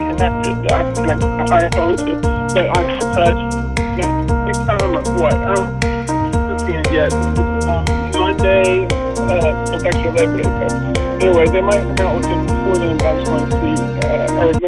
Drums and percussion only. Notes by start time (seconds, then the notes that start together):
0.18 kick, shaker
0.31 mid tom
0.44 shaker
0.69 finger snap, kick, shaker
0.95 shaker
1.08 mid tom, shaker
1.21 kick, shaker
1.47 shaker
1.60 shaker
1.72 finger snap, kick, shaker
1.85 mid tom
1.98 shaker
2.23 kick, shaker
2.36 mid tom
2.49 shaker
2.74 finger snap, kick, shaker
3.01 shaker
3.13 mid tom, shaker
3.26 kick, shaker
3.51 shaker
3.77 finger snap, kick, shaker
3.90 mid tom
4.02 shaker
4.28 kick, shaker
4.54 shaker
4.67 mid tom
4.80 finger snap, kick, shaker
5.05 shaker
5.18 shaker
5.31 kick, shaker
5.43 mid tom
5.56 shaker
5.82 finger snap, kick, shaker
6.07 shaker
6.20 mid tom
6.33 kick, shaker
6.59 shaker
6.84 finger snap, kick, shaker
6.97 mid tom
7.10 shaker
7.23 shaker
7.36 kick, shaker
7.61 shaker
7.74 mid tom
7.87 finger snap, kick, shaker
8.13 shaker
8.39 kick, shaker
8.52 mid tom
8.65 shaker
8.90 finger snap, kick, shaker
9.16 shaker
9.28 mid tom, shaker
9.41 kick, shaker
9.66 shaker
9.79 shaker
9.92 finger snap, kick, shaker
10.05 mid tom
10.18 shaker
10.44 kick, shaker
10.57 mid tom
10.69 shaker
10.95 finger snap, kick, shaker
11.21 shaker
11.33 mid tom, shaker
11.46 kick, shaker
11.71 shaker
11.97 finger snap, kick, shaker
12.10 mid tom
12.23 shaker
12.48 kick, shaker
12.75 shaker
12.87 mid tom
12.99 finger snap, kick, shaker
13.25 shaker
13.38 shaker
13.51 kick, shaker
13.64 mid tom
13.76 shaker
14.02 finger snap, kick, shaker
14.28 shaker
14.41 mid tom
14.54 kick, shaker